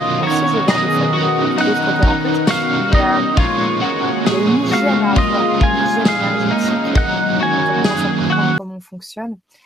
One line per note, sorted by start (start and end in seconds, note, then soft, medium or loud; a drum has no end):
0.00 0.23 B2 medium
0.00 3.34 D#3 medium
0.00 0.24 F#3 medium
0.00 3.34 B3 medium
0.00 0.24 C#4 medium
0.00 0.25 D#4 medium
0.00 0.23 F4 medium
0.00 0.22 A#4 medium
0.00 3.34 A#4 medium
0.00 0.27 D#5 medium
0.23 0.70 D#4 medium
0.23 0.67 F#4 medium
0.23 0.68 A#4 medium
0.27 0.69 C#4 soft
0.27 0.71 C#5 medium
0.68 1.13 B2 medium
0.68 1.14 F#3 medium
0.68 1.14 C#4 medium
0.68 1.14 D#4 medium
0.68 1.13 G#4 medium
0.68 1.11 A#4 medium
0.68 1.55 D#5 medium
0.68 snare loud
0.68 ride medium
0.68 tambourine medium
1.12 1.59 D#4 medium
1.12 1.58 F#4 medium
1.12 1.58 A#4 medium
1.17 1.58 C#4 soft
1.57 2.02 F#3 medium
1.57 2.03 C#4 medium
1.57 2.01 D#4 medium
1.57 2.04 D#4 medium
1.57 2.45 F#5 loud
1.57 ride medium
1.62 2.01 A#4 medium
2.02 2.47 D#4 medium
2.02 2.49 D#4 medium
2.02 2.47 A#4 medium
2.02 kick medium
2.07 2.47 C#4 soft
2.47 2.92 B2 medium
2.47 2.92 F#3 medium
2.47 2.93 C#4 medium
2.47 2.93 D#4 medium
2.47 2.92 F#4 medium
2.47 2.90 A#4 medium
2.47 2.94 F5 medium
2.47 snare loud
2.47 ride medium
2.47 tambourine medium
2.91 3.37 D#4 medium
2.91 3.38 D#4 soft
2.91 3.37 A#4 medium
2.91 3.39 D#5 loud
2.91 kick loud
2.96 3.37 C#4 soft
3.36 3.81 A#2 medium
3.36 3.82 F3 medium
3.36 6.91 G#3 medium
3.36 3.82 G#3 medium
3.36 8.58 A#3 medium
3.36 3.82 C#4 medium
3.36 3.81 F4 medium
3.36 6.91 G#4 medium
3.36 3.79 A#4 medium
3.36 4.69 C#5 loud
3.36 kick loud
3.36 ride medium
3.80 4.27 C#4 soft
3.80 4.27 F4 medium
3.80 4.26 F#4 medium
3.80 4.26 A#4 medium
3.85 4.26 G#3 soft
4.26 4.71 A#2 medium
4.26 4.72 F3 medium
4.26 4.72 G#3 medium
4.26 4.72 C#4 medium
4.26 4.71 F4 medium
4.26 4.71 G#4 medium
4.26 4.69 A#4 medium
4.26 snare loud
4.26 ride medium
4.26 tambourine medium
4.70 5.16 C#4 soft
4.70 5.16 F4 medium
4.70 5.16 F#4 medium
4.70 5.15 A#4 medium
4.70 5.18 F5 medium
4.75 5.14 G#3 soft
5.15 5.60 G#3 medium
5.15 5.61 C#4 medium
5.15 5.60 F4 medium
5.15 5.63 D#5 loud
5.15 kick medium
5.15 ride medium
5.59 6.05 C#4 soft
5.59 6.06 F4 medium
5.59 6.05 A#4 medium
5.59 6.08 G#5 loud
5.59 kick medium
5.64 6.05 G#3 soft
6.04 6.50 A#2 medium
6.04 6.50 F3 medium
6.04 6.51 G#3 medium
6.04 6.51 C#4 medium
6.04 6.49 F4 medium
6.04 6.51 G#4 medium
6.04 6.48 A#4 medium
6.04 6.97 F5 loud
6.04 snare loud
6.04 ride medium
6.04 tambourine medium
6.49 6.96 C#4 soft
6.49 6.94 D#4 medium
6.49 6.95 F4 medium
6.49 6.94 A#4 medium
6.54 6.96 G#3 soft
6.94 7.40 F#2 medium
6.94 7.40 D#3 medium
6.94 8.58 D#3 medium
6.94 8.58 F#3 medium
6.94 7.40 F#3 medium
6.94 7.40 A#3 medium
6.94 7.40 D#4 medium
6.94 7.37 A#4 medium
6.94 7.42 F#5 loud
6.94 kick loud
6.94 ride medium
7.39 7.84 A#3 soft
7.39 7.85 C#4 soft
7.39 7.85 F#4 medium
7.39 7.84 A#4 medium
7.43 7.84 F#3 soft
7.43 8.32 G#5 loud
7.84 8.29 F#2 medium
7.84 8.29 D#3 medium
7.84 8.30 F#3 medium
7.84 8.30 A#3 medium
7.84 8.29 C#4 medium
7.84 8.30 G#4 medium
7.84 8.27 A#4 medium
7.84 snare loud
7.84 ride medium
7.84 tambourine medium
8.29 8.58 A#3 soft
8.29 8.58 C#4 medium
8.29 8.58 F#4 medium
8.29 8.58 A#4 medium
8.29 8.58 F#5 medium
8.33 8.58 F#3 soft